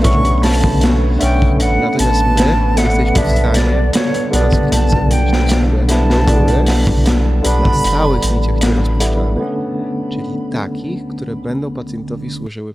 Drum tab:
HH |xxo-x-x-x-x-x-x-|xxx-xxx-x-x-x-x-|xxo-x-x-x-x-x-x-|----------------|
SD |--o-o-------o-o-|--o-o------oo-oo|--o-o-------o---|----------------|
BD |o--o---o--------|o------o-o------|o--o---o--------|----------------|